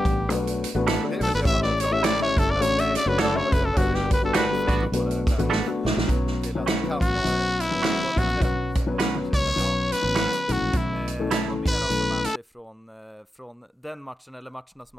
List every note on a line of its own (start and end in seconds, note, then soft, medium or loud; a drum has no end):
0.00 0.18 G3 medium
0.00 0.19 B3 medium
0.00 0.19 D4 medium
0.00 0.31 G4 medium
0.00 0.19 B4 medium
0.00 0.19 F#5 medium
0.05 0.29 A1 loud
0.05 kick loud
0.05 closed hi-hat medium
0.28 0.64 B1 loud
0.28 0.65 A3 medium
0.28 0.65 B3 medium
0.28 0.65 D4 medium
0.28 0.65 F#4 medium
0.28 0.65 B4 medium
0.28 closed hi-hat medium
0.47 closed hi-hat medium
0.64 closed hi-hat medium
0.75 0.97 A1 medium
0.75 0.94 A3 medium
0.75 0.94 B3 medium
0.75 0.94 D4 medium
0.75 0.94 F#4 medium
0.75 0.94 B4 loud
0.87 1.02 D4 loud
0.87 1.02 A4 loud
0.87 1.02 B4 loud
0.87 1.03 F#5 loud
0.87 snare loud
0.87 closed hi-hat medium
1.03 1.34 A3 medium
1.03 1.34 B3 medium
1.03 1.34 D4 medium
1.03 1.35 F#4 medium
1.03 1.35 D5 medium
1.21 1.30 B1 medium
1.21 1.33 A4 loud
1.21 open hi-hat medium
1.33 1.42 G#1 medium
1.33 1.40 B4 loud
1.44 2.33 A1 loud
1.44 1.80 A3 medium
1.44 1.80 C#4 medium
1.44 1.80 E4 medium
1.44 1.80 G4 medium
1.44 1.80 C#5 medium
1.44 1.62 E5 loud
1.44 kick loud
1.44 closed hi-hat medium
1.63 1.82 D5 loud
1.63 snare soft
1.80 1.94 C#5 loud
1.80 closed hi-hat medium
1.91 2.10 A3 medium
1.91 2.10 C#4 medium
1.91 2.10 E4 medium
1.91 2.10 G4 medium
1.91 2.10 C#5 medium
1.91 2.06 E5 loud
2.03 2.18 E4 medium
2.03 2.19 A4 medium
2.03 2.19 C#5 loud
2.03 2.21 D5 loud
2.03 2.19 G5 loud
2.03 snare loud
2.03 closed hi-hat loud
2.20 2.50 A3 medium
2.20 2.51 C#4 medium
2.20 2.51 E4 medium
2.20 2.51 G4 medium
2.20 2.40 C#5 loud
2.20 2.51 E5 medium
2.37 2.61 G1 medium
2.37 2.52 A4 loud
2.37 kick medium
2.37 closed hi-hat medium
2.50 2.63 D5 loud
2.60 2.96 A1 loud
2.60 2.96 A3 medium
2.60 2.96 C#4 medium
2.60 2.96 D4 medium
2.60 2.96 F#4 medium
2.60 2.96 C#5 medium
2.60 2.81 C#5 loud
2.60 closed hi-hat medium
2.79 2.96 E5 loud
2.79 closed hi-hat medium
2.95 3.10 D5 loud
2.95 snare soft
2.95 closed hi-hat medium
3.06 3.41 F#1 medium
3.06 3.25 A3 medium
3.06 3.25 C#4 medium
3.06 3.25 D4 medium
3.06 3.26 F#4 medium
3.06 3.22 B4 medium
3.06 3.26 C#5 medium
3.18 3.34 D4 loud
3.18 3.34 A4 medium
3.18 3.38 A4 medium
3.18 3.34 C#5 loud
3.18 3.34 F#5 loud
3.18 snare loud
3.18 closed hi-hat medium
3.34 3.65 A3 medium
3.34 3.65 C#4 medium
3.34 3.65 D4 medium
3.34 3.66 F#4 medium
3.34 3.54 C#5 loud
3.34 3.66 E5 medium
3.52 3.71 F#1 medium
3.52 3.67 B4 medium
3.52 kick loud
3.52 closed hi-hat medium
3.65 3.79 A4 medium
3.76 4.65 G1 loud
3.76 4.12 G3 medium
3.76 4.12 B3 medium
3.76 4.12 D4 medium
3.76 4.12 F#4 medium
3.76 3.96 F#4 medium
3.76 4.12 B4 medium
3.76 kick loud
3.76 closed hi-hat medium
3.94 4.11 G4 medium
3.94 snare soft
4.11 4.23 B4 medium
4.11 kick loud
4.11 closed hi-hat medium
4.23 4.41 G3 medium
4.23 4.41 B3 medium
4.23 4.42 D4 medium
4.23 4.42 F#4 medium
4.23 4.35 A4 medium
4.23 4.42 B4 medium
4.33 4.45 B3 medium
4.33 4.49 D4 medium
4.33 4.46 D4 medium
4.33 4.45 F#4 loud
4.33 4.49 G4 loud
4.33 4.50 B4 loud
4.33 4.90 B4 loud
4.33 4.50 F#5 loud
4.33 snare loud
4.33 closed hi-hat loud
4.51 4.82 G3 medium
4.51 4.82 B3 medium
4.51 4.82 D4 medium
4.51 4.82 F#4 medium
4.51 4.82 A4 medium
4.68 4.87 A1 medium
4.68 4.83 B3 loud
4.68 4.83 D4 loud
4.68 4.83 F#4 loud
4.68 kick loud
4.68 closed hi-hat medium
4.92 5.27 B1 medium
4.92 5.28 A3 medium
4.92 5.28 B3 medium
4.92 5.28 D4 medium
4.92 5.28 F#4 medium
4.92 5.29 B4 medium
4.92 closed hi-hat medium
5.11 closed hi-hat medium
5.27 kick loud
5.27 snare soft
5.27 closed hi-hat medium
5.38 5.61 A1 medium
5.38 5.57 A3 medium
5.38 5.57 B3 medium
5.38 5.57 D4 medium
5.38 5.58 F#4 medium
5.38 5.58 B4 loud
5.38 closed hi-hat medium
5.50 5.65 D4 medium
5.50 5.66 A4 medium
5.50 5.66 B4 loud
5.50 5.66 F#5 loud
5.50 snare medium
5.66 5.97 A3 medium
5.66 5.97 B3 medium
5.66 5.98 D4 medium
5.66 5.98 F#4 medium
5.66 5.98 B4 medium
5.85 5.94 B1 medium
5.85 snare loud
5.97 6.06 A#1 medium
5.97 snare loud
6.08 6.97 B1 loud
6.08 6.43 F#3 medium
6.08 6.44 B3 medium
6.08 6.44 C#4 medium
6.08 6.44 B4 medium
6.08 kick medium
6.08 closed hi-hat medium
6.27 snare soft
6.43 closed hi-hat medium
6.55 6.74 F#3 medium
6.55 6.74 B3 medium
6.55 6.74 C#4 medium
6.55 6.74 B4 medium
6.66 6.82 C#4 medium
6.66 6.82 F#4 medium
6.66 6.82 B4 medium
6.66 6.83 F#5 medium
6.66 snare loud
6.66 closed hi-hat medium
6.84 7.14 F#3 medium
6.84 7.14 B3 medium
6.84 7.14 C#4 medium
6.84 7.14 B4 medium
7.01 7.19 A1 medium
7.01 7.62 F#4 loud
7.01 kick medium
7.01 closed hi-hat medium
7.24 7.72 B1 medium
7.24 7.60 F#3 medium
7.24 7.60 B3 medium
7.24 7.60 C#4 medium
7.24 7.60 B4 medium
7.24 closed hi-hat medium
7.60 8.20 E4 loud
7.60 closed hi-hat medium
7.71 8.06 A1 medium
7.71 8.02 F#3 medium
7.71 8.02 B3 medium
7.71 8.02 C#4 medium
7.71 8.02 B4 medium
7.82 7.98 C#4 medium
7.82 7.98 F#4 medium
7.82 7.98 B4 medium
7.82 7.98 F#5 medium
7.82 snare loud
7.82 closed hi-hat medium
8.16 8.35 A#1 medium
8.16 8.34 F#3 medium
8.16 8.34 B3 medium
8.16 8.34 C#4 medium
8.16 8.42 F#4 loud
8.16 8.34 B4 medium
8.16 kick medium
8.16 closed hi-hat medium
8.40 9.30 B1 loud
8.40 8.76 F#3 medium
8.40 8.77 B3 medium
8.40 8.77 C#4 medium
8.40 8.74 F#4 medium
8.40 8.77 B4 medium
8.40 kick loud
8.40 closed hi-hat medium
8.75 kick medium
8.75 closed hi-hat medium
8.87 9.06 F#3 medium
8.87 9.06 B3 medium
8.87 9.06 C#4 medium
8.87 9.06 B4 medium
8.98 9.14 C#4 medium
8.98 9.14 F#4 medium
8.98 9.14 B4 medium
8.98 9.15 F#5 medium
8.98 snare loud
8.98 closed hi-hat loud
9.15 9.46 F#3 medium
9.15 9.46 B3 medium
9.15 9.47 C#4 medium
9.15 9.47 B4 medium
9.33 9.52 C#2 medium
9.33 9.94 C#5 loud
9.33 kick loud
9.33 closed hi-hat medium
9.56 9.92 B1 medium
9.56 9.92 F#3 medium
9.56 9.92 B3 medium
9.56 9.92 C#4 medium
9.56 9.93 B4 medium
9.56 closed hi-hat medium
9.92 10.54 B4 loud
9.92 snare soft
9.92 closed hi-hat medium
10.03 10.26 A1 medium
10.03 10.34 F#3 medium
10.03 10.34 B3 medium
10.03 10.34 C#4 medium
10.03 10.34 B4 medium
10.15 10.31 C#4 medium
10.15 10.31 F#4 medium
10.15 10.31 B4 loud
10.15 10.31 F#5 medium
10.15 snare loud
10.15 closed hi-hat medium
10.33 closed hi-hat soft
10.48 10.59 B1 loud
10.48 11.07 E3 medium
10.48 11.07 A3 medium
10.48 11.08 C#4 medium
10.48 11.08 A4 medium
10.48 closed hi-hat medium
10.52 10.78 F#4 loud
10.62 10.71 A#1 medium
10.73 11.62 B1 loud
10.73 11.10 E4 medium
10.73 kick loud
10.73 closed hi-hat medium
11.08 closed hi-hat medium
11.19 11.38 E3 medium
11.19 11.39 A3 medium
11.19 11.39 C#4 medium
11.19 11.39 A4 medium
11.31 11.47 E4 medium
11.31 11.47 A4 medium
11.31 11.47 C#5 medium
11.31 11.47 E5 medium
11.31 snare loud
11.31 closed hi-hat loud
11.47 11.78 E3 medium
11.47 11.79 A3 medium
11.47 11.79 C#4 medium
11.47 11.79 A4 medium
11.66 11.84 A1 medium
11.66 12.27 B4 loud
11.66 kick medium
11.66 closed hi-hat medium
11.89 12.25 B1 medium
11.89 12.25 E3 medium
11.89 12.25 A3 medium
11.89 12.25 C#4 medium
11.89 12.26 A4 medium
11.89 closed hi-hat medium
12.24 12.36 A4 loud
12.24 snare soft
12.24 closed hi-hat medium